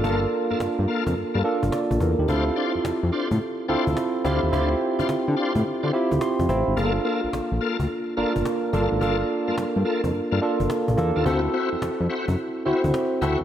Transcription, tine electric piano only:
Already playing: A#3 D4 F4 A4
0.04 A#3 D4 F4 A4
1.44 A#3 D4 F4 A4
1.73 D5
2.01 A#4
2.19 G4
2.28 C4 E4 F4 A4
3.68 C4 E4 F4 A4
4.24 C4 E4 F4 G4
4.52 C4 E4 F4 G4
5.93 C4 E4 F4 G4
6.21 C6
6.49 C4 E4 F4 C5 G5
6.77 A#3 D4 F4 G#4
6.85 A4
8.17 A#3 D4 F4 A#4
8.73 A#3 D4 F4 A4
9.01 A#3 D4 F4 A4
10.41 A#3 D4 F4 A4
10.97 A#3 D4 F4 A4
11.25 C4 E4 F#4 A4
12.65 C4 E4 F#4 C5
13.21 C4 E4 F#4 A4

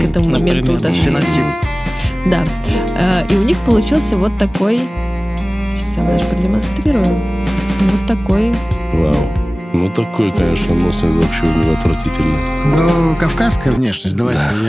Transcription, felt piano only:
Already playing: G#3 D#4 F4 A#4
0.33 D#3 G#3
0.40 F4 G4
2.64 G#3 D#4
2.71 F4 A#4
3.67 A#3 D4
3.74 F4 A#4
5.98 A#3 D4
6.05 F4 C5
7.00 A#3 D4
7.07 F4 A#4
9.09 A#3 D4
9.15 F4 A#4
10.33 G#3 D#4
10.40 F4 G4
12.64 G#3 D#4
12.71 F4 A#4
13.67 G#3 D#4
13.73 F4

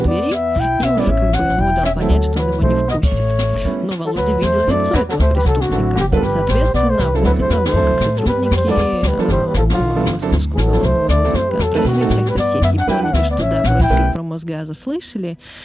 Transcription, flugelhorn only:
0.07 D5
0.34 E5
0.60 G5
0.84 E5
0.99 D5
1.09 E5
1.34 F#5
1.60 G5
1.86 E5
2.01 A4
2.38 B4
2.63 C5
2.90 D#5
3.05 C#5
4.06 A4
4.17 B4
4.43 C5
4.70 D5
4.96 B4
5.11 A4
5.21 C5
5.36 B4
5.47 A4
5.61 F#4
5.99 G4
6.14 A4
6.24 B4
6.50 C5
6.75 D5
6.90 C5
7.01 B4
7.16 A4
7.26 B4
7.41 C5
7.52 B4
7.67 C5
8.18 A4
8.28 B4
8.45 B4
8.56 C5
8.70 D5
9.07 B4
9.22 A4
9.32 C5
9.47 B4
9.58 A4
9.74 F4
10.54 G#4
10.60 A4
10.85 C5
11.10 D5
11.36 C5
11.51 B4
11.62 A4
11.78 A4
11.87 F#4
12.29 B4
12.39 D5
12.64 E5
12.79 F#5
12.90 G5
13.03 F#5
13.14 E5
13.31 D5
13.42 E5
13.67 F#5
13.83 G5

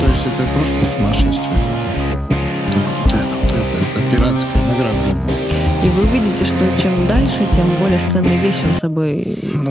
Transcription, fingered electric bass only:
0.07 C#2
0.46 C#2
1.01 G#1
1.57 A#2
1.96 C#2
2.32 C#2
2.68 G2
3.06 C2
3.43 C2
3.99 C3
4.55 C3
4.93 C2
5.51 D#2
6.04 F2
6.41 F2
6.97 C2
7.53 D#3
7.89 F2
8.26 F2
8.65 F2

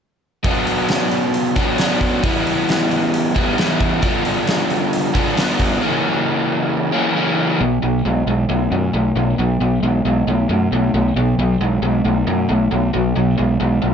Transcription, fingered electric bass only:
7.61 B1
7.83 B1
8.06 B1
8.27 B1
8.49 B1
8.71 F#2
8.94 B1
9.16 B1
9.39 B1
9.61 B1
9.83 B1
10.05 B1
10.27 B1
10.49 F#2
10.72 B1
10.94 B1
11.16 B1
11.38 B1
11.61 B1
11.82 B1
12.05 B1
12.27 F#2
12.50 B1
12.72 B1
12.95 B1
13.17 B1
13.40 B1
13.61 B1
13.84 B1

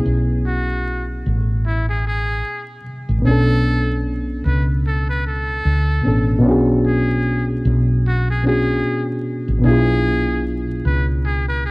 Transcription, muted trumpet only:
0.47 F#4
1.67 E4
1.89 G#4
2.07 G#4
3.27 A4
4.46 B4
4.87 A4
5.10 B4
5.27 A4
6.87 G#4
8.08 F#4
8.30 G#4
8.47 G#4
9.66 G#4
10.86 B4
11.26 G#4
11.48 B4
11.66 G#4

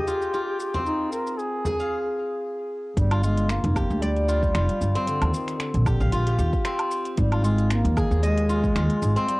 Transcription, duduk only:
Already playing: G4
0.86 D#4
1.12 A#4
1.38 G#4
2.96 G3
3.23 G#3
3.50 A#3
4.03 G3
5.07 D3
5.34 D#3
5.60 D3
7.18 G3
7.45 G#3
7.71 A#3
8.24 G#3
9.28 G3

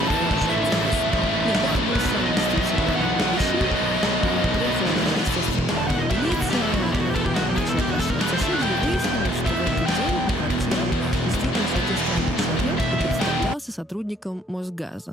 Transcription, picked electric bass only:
0.10 E2
0.31 A1
0.51 A1
0.72 A1
0.93 E2
1.14 A1
1.34 A1
1.54 A#1
1.95 B1
2.16 B1
2.37 B1
2.78 B1
2.99 B1
3.20 B1
3.40 F#2
3.61 B1
3.82 B1
4.04 B1
4.23 F#2
4.44 B1
4.66 B1
4.87 D#2
5.27 E1
5.70 E1
5.90 E1
6.11 E1
6.32 D#2
6.53 E1
6.74 B1
6.95 E1
7.16 E1
7.37 B1
7.57 E2
7.79 E1
7.99 E1
8.21 E1
8.41 D2
8.63 E1
9.04 E1
9.26 E1
9.46 E1
9.67 D#2
9.88 E1
10.08 B1
10.29 E1
10.50 E1
10.70 B1
10.92 E2
11.13 E1
11.34 E1
11.54 E1
11.76 B1
11.96 E1
12.38 E1
12.59 E1
12.80 E1
13.00 D#2
13.21 E1
13.43 B1

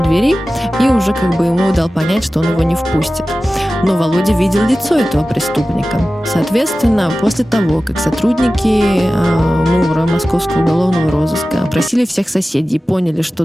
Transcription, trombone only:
Already playing: C4
0.47 A#3
0.73 C4
1.32 A#3
1.57 C4
2.43 G#3
2.60 C4
3.02 D#4
3.27 F4
3.44 G4
3.70 F4
3.87 D#4
4.13 D4
4.55 C4
4.71 A#3
4.97 C4
5.15 A#3
5.41 C4
5.57 A#3
6.00 G#3
6.27 C4
6.42 D#4
6.68 D4
6.84 C4
7.96 D4
8.12 D#4
8.39 F4
8.56 G4
8.97 G#4
9.40 A#4
10.08 G#4
10.25 G4
10.92 F4
11.02 F4
11.09 D#4

